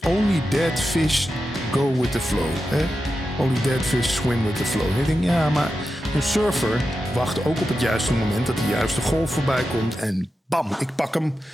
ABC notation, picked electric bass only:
X:1
M:4/4
L:1/8
Q:1/4=120
K:F#
V:1 name="Picked electric bass" clef=bass
F,,,2 B,,, F,,, F,,, =E,,, F,,, z | C,, F,,,2 C,, F,,,2 =A,,, B,,, | F,,,2 B,,, F,,, F,,, =E,,, F,,, z | C,,2 B,,, F,,,3 =E,,,2 |
F,,,2 B,,, F,,, F,,, =E,,, F,,, z |]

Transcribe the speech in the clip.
Only dead fish go with the flow. Only dead fish swim with the flow. En ik denk, ja, maar een surfer wacht ook op het juiste moment dat die juiste golf voorbij komt. En bam, ik pak hem